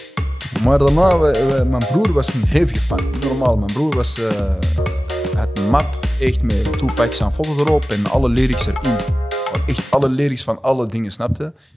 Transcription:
0.17 kick, cross-stick
0.41 open hi-hat
0.56 snare
0.64 808-style bass F1, kick
0.88 808-style bass F1, open hi-hat
1.03 synth stab G#4 C5 D#5 F5, kick
1.11 kick, cross-stick
1.34 synth stab G#4 C5 D#5 F5, open hi-hat
1.49 snare
1.58 kick
1.81 synth stab G#4 C5 D#5 F5, open hi-hat
2.05 kick, cross-stick
2.28 snare, open hi-hat
2.43 808-style bass A#1
2.52 808-style bass A#1, kick
2.75 808-style bass A#1, open hi-hat
2.90 synth stab C#4 F4 G#4 A#4, kick
2.99 kick, cross-stick
3.14 snare
3.22 synth stab C#4 F4 G#4 A#4, open hi-hat
3.45 808-style bass A#2, kick
3.69 open hi-hat
3.92 kick, cross-stick
4.16 open hi-hat
4.31 snare
4.39 808-style bass D#2, kick
4.63 808-style bass D#2, open hi-hat
4.78 synth stab F#4 A#4 C#5 D#5, kick
4.86 kick, cross-stick
5.09 synth stab F#4 A#4 C#5 D#5, open hi-hat
5.25 snare
5.33 kick
5.56 synth stab F#4 A#4 C#5 D#5, open hi-hat
5.71 808-style bass A#1
5.80 kick, cross-stick
6.03 808-style bass A#1, snare, open hi-hat
6.27 808-style bass C2, kick
6.50 808-style bass C2, open hi-hat
6.65 synth stab D#4 G4 A#4 C5, kick, closed hi-hat
6.73 kick, cross-stick
6.89 snare, high woodblock
6.97 synth stab D#4 G4 A#4 C5, open hi-hat
7.12 closed hi-hat
7.20 808-style bass G1, kick
7.44 open hi-hat
7.59 closed hi-hat
7.67 kick, cross-stick
7.82 closed hi-hat
7.91 open hi-hat
8.06 snare, closed hi-hat
8.14 808-style bass F1, kick
8.38 808-style bass F1, open hi-hat
8.53 synth stab G#4 C5 D#5 F5, kick, closed hi-hat
8.61 kick, cross-stick
8.76 high woodblock
8.84 synth stab G#4 C5 D#5 F5, open hi-hat
9.00 snare, closed hi-hat
9.08 kick
9.31 synth stab G#4 C5 D#5 F5, open hi-hat
9.46 closed hi-hat, high woodblock
9.55 kick, cross-stick
9.70 closed hi-hat
9.78 snare, open hi-hat

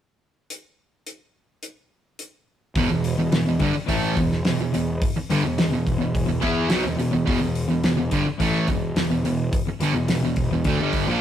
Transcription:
0.50 closed hi-hat
1.07 closed hi-hat
1.63 closed hi-hat
2.19 closed hi-hat
2.75 picked electric bass E1, overdriven electric guitar E2 B2, kick, open hi-hat
2.90 picked electric bass E1, overdriven electric guitar E2 B2
3.04 open hi-hat
3.18 picked electric bass E1, overdriven electric guitar E2 B2
3.32 picked electric bass E1, overdriven electric guitar E2 B2, snare, open hi-hat
3.46 picked electric bass E1, overdriven electric guitar E2 B2
3.59 picked electric bass G1, overdriven electric guitar G2 D3, kick, open hi-hat
3.73 muted overdriven electric guitar stroke, muted picked electric bass stroke, muted distorted electric guitar stroke
3.86 picked electric bass A1, overdriven electric guitar A2 E3 A3, kick, open hi-hat
4.15 picked electric bass E1, overdriven electric guitar E2 B2, kick, open hi-hat
4.32 snare
4.45 picked electric bass E1, overdriven electric guitar E2 B2, snare, open hi-hat
4.59 picked electric bass E1, overdriven electric guitar E2 B2
4.72 picked electric bass E1, overdriven electric guitar E2 B2, open hi-hat
5.02 kick, open hi-hat
5.16 muted overdriven electric guitar stroke, muted picked electric bass stroke, muted distorted electric guitar stroke
5.30 picked electric bass G1, overdriven electric guitar G2 D3, open hi-hat
5.44 picked electric bass E1, overdriven electric guitar E2 B2
5.58 picked electric bass E1, overdriven electric guitar E2 B2, snare, open hi-hat
5.70 picked electric bass E1, overdriven electric guitar E2 B2
5.87 kick, open hi-hat
5.98 picked electric bass E1, overdriven electric guitar E2 B2
6.15 kick, open hi-hat
6.26 picked electric bass E1, overdriven electric guitar E2 B2
6.40 picked electric bass E2, overdriven electric guitar E3 B3 E4, kick, open hi-hat
6.68 picked electric bass B1, overdriven electric guitar B2 F#3, snare, open hi-hat
6.83 picked electric bass E1, overdriven electric guitar E2 B2
6.97 picked electric bass E1, overdriven electric guitar E2 B2, open hi-hat
7.11 picked electric bass E1, overdriven electric guitar E2 B2
7.25 picked electric bass E1, overdriven electric guitar E2 B2, kick, open hi-hat
7.41 picked electric bass E1, overdriven electric guitar E2 B2
7.55 open hi-hat
7.68 picked electric bass E1, overdriven electric guitar E2 B2
7.83 picked electric bass E1, overdriven electric guitar E2 B2, snare, open hi-hat
7.97 picked electric bass E1, overdriven electric guitar E2 B2
8.11 picked electric bass G1, overdriven electric guitar G2 D3, kick, open hi-hat
8.26 muted overdriven electric guitar stroke, muted picked electric bass stroke, muted distorted electric guitar stroke
8.38 picked electric bass A1, overdriven electric guitar A2 E3 A3, kick, open hi-hat
8.68 picked electric bass E1, overdriven electric guitar E2 B2, kick, open hi-hat
8.96 picked electric bass E1, overdriven electric guitar E2 B2, snare, open hi-hat
9.10 picked electric bass E1, overdriven electric guitar E2 B2
9.23 picked electric bass E1, overdriven electric guitar E2 B2, open hi-hat
9.53 kick, open hi-hat
9.67 muted picked electric bass stroke, muted overdriven electric guitar stroke, muted distorted electric guitar stroke
9.80 picked electric bass G1, overdriven electric guitar G2 D3, open hi-hat
9.93 picked electric bass E1, overdriven electric guitar E2 B2
10.08 picked electric bass E1, overdriven electric guitar E2 B2, snare, open hi-hat
10.23 picked electric bass E1, overdriven electric guitar E2 B2
10.36 kick, open hi-hat
10.51 picked electric bass E1, overdriven electric guitar E2 B2
10.64 picked electric bass D2, overdriven electric guitar D3 A3, kick, open hi-hat
10.78 picked electric bass G1, overdriven electric guitar G2 D3 G3
10.93 kick, open hi-hat
11.07 picked electric bass A#1, overdriven electric guitar A#2 F3

